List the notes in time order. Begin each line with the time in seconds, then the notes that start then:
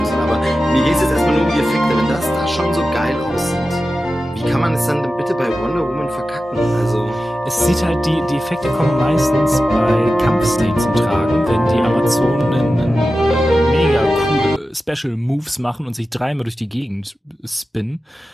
Already playing: D2 C4 F4
0.10 D#2 G3 D#4 G4 C5 D#5
0.27 G5
0.44 G3 C4 D#4 C5 C6
0.62 A#5
0.79 C2 D4 G4
0.98 C4 A5
1.15 D2 F3 A#3 D4 F4 A#4 D5 F5
1.32 A5
1.48 F3 D4 F4 A#4 F5 D6
1.66 C6
1.86 A#3 D4 A#4 F5
2.03 A#5
2.21 D#2 G3 C4 D#4 G4 C5 D#5
2.39 G5
2.57 G3 C4 D#4 G4 C5 C6
2.75 A#5
2.93 A5
3.11 G5
3.30 F1 F2 F3 D4 F4 A#4 F5 G5
3.67 F3 D4 F4 A#4 F5
4.04 F1 F2 F3 C4 F4 A4 F5
4.41 A#1 A#2 F3 D4 F4 A#4 D5 A#5
5.48 A1 A2 F3 D#4 F4 C5 D#5 C6
6.54 A#1 A#2 F3 D4 F4 A#4 D5 A#5
7.57 D2 D3 F3 A#3 F4 A#4 D5
8.62 C2 C3 G3 D#4 G4 C5 D#5 C6
8.81 C2 C3 G4 C5 D#5
8.97 C2 C3 G4 C5 D#5
9.15 C2 C3 G4 C5 D#5
9.33 C2 C3 G4 C5 D#5
9.50 C2 C3 G4 C5 D#5
9.68 A1 A2 F3 F4 C5 D#5
9.87 A1 A2 F4 C5 D#5
10.05 A1 A2 F4 C5 D#5
10.22 A1 A2 F4 C5 D#5
10.40 A1 A2 F4 C5 D#5
10.57 A1 A2 F4 C5 D#5
10.74 A#1 A#2 D4 F4 A#4 D5 A#5
10.93 A#1 A#2 F4 A#4 D5
11.11 D#2 G3 D#4 G4 A#4 D#5
11.29 D#2 G4 A#4 D#5
11.46 F1 F2 F3 A3 C4 F4 A4 C5 A5
11.66 F1 F2 F4 A4 C5
11.84 A#1 A#2 A#3 D4 F4 A#4 D5 A#5
12.00 A#1 A#2 F4 A#4 D5
12.09 A#2
12.16 A#2
12.21 A#1 A#2 F4 A#4 D5
12.33 A#2
12.38 A#1 A#2 F4 A#4 D5
12.48 A#2
12.56 A#1 A#2 F4 A#4 D5
12.63 A#2
12.72 A#2
12.76 A#1 A#2 F4 A#4 D5
12.87 A#2
12.95 D#2 G3 D#4 G5
13.14 G4
13.32 G4 C5 G5
13.50 A#4
13.86 G#4
14.02 G1 G3 D#4 G4 A#5
14.22 D6
14.38 D#4 C6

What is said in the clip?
bisschen, aber mir ging es jetzt erstmal nur um die Effekte. Wenn das da schon so geil aussieht, wie kann man es dann denn bitte bei Wonder Woman verkacken? Also, Es sieht halt, die, die Effekte kommen meistens bei Kampfszenen zum Tragen, wenn die Mhm. Amazonen äh, mega coole Special Moves machen und sich dreimal durch die Gegend spinnen.